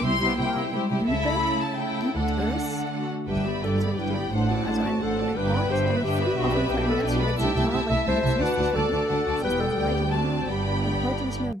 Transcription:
<<
  \new Staff \with { instrumentName = "Violin section" } { \time 3/4 \key g \major \tempo 4 = 173 c'''4 g''4 r4 | e''8 b''4 a''8 g''4 | fis''2~ fis''8 r8 | e''4 d''4 g''4 |
fis''4 a''4 fis''4 | g''4 e''2~ | e''2 d''4 | g''4 e''2 |
fis''4 d''4 fis''4 | g''2 a''4 | b''2~ b''8 r8 | }
  \new Staff \with { instrumentName = "Violin section" } { \time 3/4 \key g \major <g' c''>8 <g' c''>8 <g' c''>8 <g' c''>8 <g' c''>8 <g' c''>8 | <e' a'>2 <e' a'>4 | a'2~ a'8 r8 | <b' g''>8 <d'' b''>8 <b' g''>8 <d'' b''>8 <b' g''>8 <d'' b''>8 |
<c'' fis''>8 <d'' a''>8 <c'' fis''>8 <d'' a''>8 <c'' fis''>8 <d'' a''>8 | <b' g''>8 <d'' b''>8 <b' g''>8 <d'' b''>8 <b' g''>8 <d'' b''>8 | <b' g''>8 <d'' b''>8 <b' g''>8 <d'' b''>8 <b' g''>8 <d'' b''>8 | <e'' a''>8 <e'' a''>8 <e'' a''>8 <e'' a''>8 <e'' a''>8 <e'' a''>8 |
<d'' a''>8 <d'' a''>8 <d'' a''>8 <d'' a''>8 <d'' a''>8 <d'' a''>8 | g''4 <d'' g''>4 <d'' a''>4 | <d'' g''>2~ <d'' g''>8 r8 | }
  \new Staff \with { instrumentName = "Clarinet" } { \time 3/4 \key g \major r2. | r2. | r2 fis'4 | g'4 a'8. g'16 e'4 |
d'8 e'4 fis'8 a'4 | b'4 c''8. b'16 g'4 | fis'8 g'4 a'8 r4 | g'4. e''8 c''4 |
b'4 a'2 | b'8 a'4 g'8 fis'4 | g'2 r4 | }
  \new Staff \with { instrumentName = "Viola section" } { \time 3/4 \key g \major <g e'>8 <g e'>8 <g e'>8 <g e'>8 <g e'>8 <g e'>8 | <a e'>2 <a e'>4 | <a d'>2~ <a d'>8 r8 | <g d'>8 <b g'>8 <g d'>8 <b g'>8 <g d'>8 <b g'>8 |
<a d'>8 <c' fis'>8 <a d'>8 <c' fis'>8 <a d'>8 <c' fis'>8 | <d' g'>8 <b b'>8 <d' g'>8 <b b'>8 <d' g'>8 <b b'>8 | <d' g'>8 <b b'>8 <d' g'>8 <b b'>8 <d' g'>8 <b b'>8 | <a e'>8 <a e'>8 <a e'>8 <a e'>8 <a e'>8 <a e'>8 |
<d' fis'>8 <d' fis'>8 <d' fis'>8 <d' fis'>8 <d' fis'>8 <d' fis'>8 | <b g'>4 <b g'>4 <c' d'>4 | <b d'>2~ <b d'>8 r8 | }
  \new Staff \with { instrumentName = "Cello section" } { \clef bass \time 3/4 \key g \major c8 c8 c8 c8 c8 c8 | cis2. | d2~ d8 r8 | g,4 g,4 g,4 |
a,4 a,4 a,4 | g,4 g,4 g,4 | b,4 b,4 b,4 | c8 c8 c8 c8 c8 c8 |
d,8 d,8 d,8 d,8 d,8 d,8 | e,4 d,2 | g,2~ g,8 r8 | }
  \new Staff \with { instrumentName = "Double bass section" } { \clef bass \time 3/4 \key g \major c,8 r2 r8 | cis,4 r2 | d,4 r2 | g,,4 g,,4 g,,4 |
a,,4 a,,4 a,,4 | g,,4 g,,4 g,,4 | b,,4 b,,4 b,,4 | c,8 c,8 c,8 c,8 c,8 c,8 |
d,8 d,8 d,8 d,8 d,8 d,8 | e,,4 d,2 | g,,2~ g,,8 r8 | }
>>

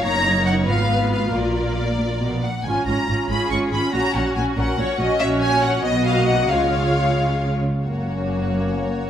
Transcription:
<<
  \new Staff \with { instrumentName = "Violin section" } { \time 6/8 \key bes \phrygian \tempo 4. = 93 bes''4 ges''8 f''4 f''8 | d''2~ d''8 ges''8 | \key fis \major gis''8 ais''4 b''8 cis'''8 b''8 | ais''8 fis''8 gis''8 fis''4 r8 |
e''8 gis''8 fis''8 dis''8 eis''8 fis''8 | cis''2~ cis''8 r8 | cis''2. | }
  \new Staff \with { instrumentName = "Violin section" } { \time 6/8 \key bes \phrygian des''4. ces''4. | bes'2~ bes'16 r8. | \key fis \major r4. gis'4. | fis'4. ais'8 cis''8 dis''8 |
cis''4. dis''4. | eis''2~ eis''16 r8. | fis'2. | }
  \new Staff \with { instrumentName = "Viola section" } { \time 6/8 \key bes \phrygian << { ees'4. f'4.~ | f'2~ f'8 r8 | \key fis \major eis'8 eis'8 eis'8 eis'8 eis'8 eis'8 | fis'8 fis'8 fis'8 fis'8 fis'8 fis'8 |
fis'4. fis'4. | eis'2~ eis'8 r8 | r2. | } \\ { bes4. ces'4. | bes2~ bes8 r8 | cis'8 cis'8 cis'8 cis'8 cis'8 cis'8 | cis'8 cis'8 cis'8 cis'8 cis'8 cis'8 |
cis'4. b8. ais8. | gis2~ gis8 r8 | ais2. | } >> }
  \new Staff \with { instrumentName = "French horn section" } { \time 6/8 \key bes \phrygian r2. | r2. | \key fis \major r2. | r2. |
r2. | r2. | <ais cis'>2. | }
  \new Staff \with { instrumentName = "Cello section" } { \clef bass \time 6/8 \key bes \phrygian ges,4. aes,4. | bes,4. bes,8 ces8 bes,8 | \key fis \major gis,8 gis,8 gis,8 gis,8 gis,8 gis,8 | ais,8 ais,8 ais,8 ais,8 ais,8 ais,8 |
ais,4. b,4. | cis2~ cis8 r8 | fis,2. | }
  \new Staff \with { instrumentName = "Double bass section" } { \clef bass \time 6/8 \key bes \phrygian ges,,4. aes,,4. | bes,,2~ bes,,8 r8 | \key fis \major gis,,8 gis,,8 gis,,8 gis,,8 gis,,8 gis,,8 | ais,,8 ais,,8 ais,,8 ais,,8 ais,,8 ais,,8 |
ais,,4. b,,4. | cis,2~ cis,8 r8 | fis,,2. | }
>>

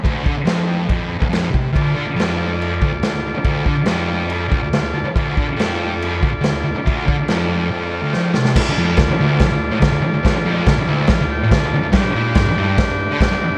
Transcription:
<<
  \new Staff \with { instrumentName = "Transistor combo organ" } { \time 4/4 \key d \minor \tempo 4 = 141 << { r1 | r1 | r2. f''8 a''8 | r1 |
r2 r8 f''8 g''8 a''8 | r1 | r4. e''8 f''8 g''8 a''4 | r1 | } \\ { r1 | <f' a' d''>1~ | <f' a' d''>1 | <f' a' d''>1~ |
<f' a' d''>1 | <f' a' d''>1~ | <f' a' d''>1 | <d' g' d''>1 | } >> }
  \new Staff \with { instrumentName = "Distorted electric guitar" } { \clef bass \time 4/4 \key d \minor d,8 d16 r16 f,4 f,8. d,16 f,8 c8 | d,8 d16 r16 f,4. d,16 d,16 d,8 d,16 r16 | d,8 d16 r16 f,4. d,16 d,16 d,8 d,16 r16 | d,8 d16 r16 f,4. d,16 d,16 d,8 d,16 r16 |
d,8 d16 r16 f,4 f,8. d,16 f,8 c8 | d,16 r16 f,8 d,16 r16 d,8 r16 d,8 a,16 d,16 d,16 r16 d,16 | d,16 r16 f,8 d,16 r16 d,8 r16 d,8 a,16 d,16 d,16 r16 d,16 | g,16 r16 bes,8 g,16 r16 g,8 r16 g,8 d16 g,16 g,16 r16 g,16 | }
  \new DrumStaff \with { instrumentName = "Drums" } \drummode { \time 4/4 <cymc bd>8 bd8 <cymc sn>4 <cymc bd>8. bd16 <cymc sn>8 bd8 | <cymc bd>4 <cymc sn>4 cymc8 bd8 <cymc sn>4 | <cymc bd>8 bd8 <cymc sn>4 cymc8 bd8 <cymc sn>4 | <cymc bd>8 bd8 <cymc sn>4 cymc8 bd8 <cymc sn>4 |
<cymc bd>8 bd8 <cymc sn>4 r4 sn8 sn16 sn16 | <cymc bd sn>4 <cymc bd sn>4 <cymc bd sn>4 <cymc bd sn>4 | <cymc bd sn>4 <cymc bd sn>4 <cymc bd sn>4 <cymc bd sn>4 | <cymc bd sn>4 <cymc bd sn>4 <cymc bd sn>4 <cymc bd sn>4 | }
>>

